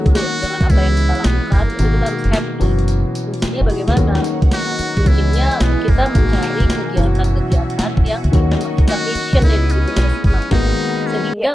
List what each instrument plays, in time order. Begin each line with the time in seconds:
Already playing: grand piano D#3 F#3 A#3 C#4 F#4
0.06 fingered electric bass C#2, kick, closed hi-hat
0.15 muted trumpet F#4, snare, closed hi-hat, tambourine
0.43 muted fingered electric bass stroke, closed hi-hat, tambourine
0.61 fingered electric bass D#2, kick, closed hi-hat
0.69 fingered electric bass C#2, grand piano E3 G#3 B3 C#4 E4, muted trumpet E4, kick, closed hi-hat, tambourine
0.97 closed hi-hat, tambourine
1.15 closed hi-hat
1.24 fingered electric bass B1, muted trumpet B3, snare, closed hi-hat, tambourine
1.52 fingered electric bass G1, muted trumpet A#3, kick, open hi-hat
1.70 closed hi-hat
1.79 fingered electric bass G#1, grand piano B2 D#3 G#3 A#3 F#4, closed hi-hat, tambourine
2.06 closed hi-hat, tambourine
2.24 fingered electric bass F#1, closed hi-hat
2.33 snare, closed hi-hat, tambourine
2.59 fingered electric bass F#1, grand piano B2 E3 F#3 C#4 F#4, open hi-hat, tambourine
2.79 closed hi-hat
2.88 closed hi-hat, tambourine
3.15 closed hi-hat, tambourine
3.34 closed hi-hat
3.42 muted fingered electric bass stroke, snare, closed hi-hat, tambourine
3.61 fingered electric bass F#1, grand piano D#4 F#4
3.70 grand piano E4 G#4, open hi-hat
3.88 fingered electric bass D2, grand piano G#4 B4, snare, closed hi-hat
3.96 fingered electric bass D#2, grand piano D#3 F#3 A#3 C#4 F#4, analog synth pad D#4 C#5 F#5, kick, closed hi-hat, tambourine
4.15 snare
4.24 closed hi-hat, tambourine
4.42 fingered electric bass C#2, kick, closed hi-hat
4.51 muted trumpet F#4, snare, closed hi-hat, tambourine
4.79 muted fingered electric bass stroke, closed hi-hat, tambourine
4.97 fingered electric bass D#2, kick, closed hi-hat
5.05 fingered electric bass C#2, grand piano E3 G#3 B3 C#4 E4, analog synth pad E4 D#5 G#5, muted trumpet E4, kick, closed hi-hat, tambourine
5.33 closed hi-hat, tambourine
5.52 closed hi-hat
5.60 fingered electric bass B1, muted trumpet B3, snare, closed hi-hat, tambourine
5.88 fingered electric bass G1, muted trumpet A#3, kick, open hi-hat
6.06 closed hi-hat
6.15 fingered electric bass G#1, grand piano B2 D#3 G#3 A#3 F#4, analog synth pad A#4 F#5, kick, closed hi-hat, tambourine
6.33 snare
6.43 closed hi-hat, tambourine
6.60 fingered electric bass F#1, kick, closed hi-hat
6.70 snare, closed hi-hat, tambourine
6.96 fingered electric bass F#1, grand piano B2 E3 F#3 C#4 E4, analog synth pad F#4 E5, closed hi-hat, tambourine
7.05 grand piano F#4
7.15 closed hi-hat
7.24 closed hi-hat, tambourine
7.52 kick, closed hi-hat, tambourine
7.70 closed hi-hat
7.79 muted fingered electric bass stroke, snare, closed hi-hat, tambourine
7.97 fingered electric bass F#1, kick
8.06 open hi-hat
8.24 fingered electric bass D2, closed hi-hat
8.32 fingered electric bass D#2, grand piano D#3 F#3 A#3 C#4 F#4, analog synth pad D#5 C#6, kick, closed hi-hat, tambourine
8.51 snare
8.61 closed hi-hat, tambourine
8.78 fingered electric bass C#2, kick, closed hi-hat
8.87 muted trumpet F#4, snare, closed hi-hat, tambourine
9.15 muted fingered electric bass stroke, closed hi-hat, tambourine
9.33 fingered electric bass D#2, kick, closed hi-hat
9.41 fingered electric bass C#2, grand piano G#3 B3 C#4 D#4 E4, muted trumpet E4, analog synth pad B4 D#5 D#6, kick, closed hi-hat, tambourine
9.70 muted trumpet C#4, closed hi-hat, tambourine
9.88 closed hi-hat
9.96 fingered electric bass B1, snare, closed hi-hat, tambourine
10.24 fingered electric bass G1, muted trumpet C#4, kick, open hi-hat
10.42 closed hi-hat
10.51 fingered electric bass G#1, grand piano D#3 G#3 A#3 B3 F#4, analog synth pad A#3 F#5 B5, muted trumpet D#4, kick, snare, crash
11.07 muted trumpet C#4